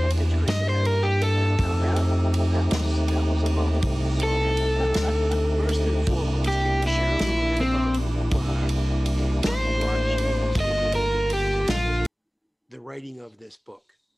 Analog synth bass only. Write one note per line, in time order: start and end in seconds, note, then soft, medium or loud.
0.00 0.44 E2 medium
0.47 1.56 G2 medium
1.59 2.68 F2 medium
2.71 3.80 D#2 medium
3.83 4.92 C2 medium
4.96 6.04 D2 medium
6.07 7.16 C2 medium
7.20 8.28 A#1 medium
8.32 9.40 C2 medium
9.44 10.53 A1 loud
10.55 11.64 G1 medium
11.68 12.06 A#1 medium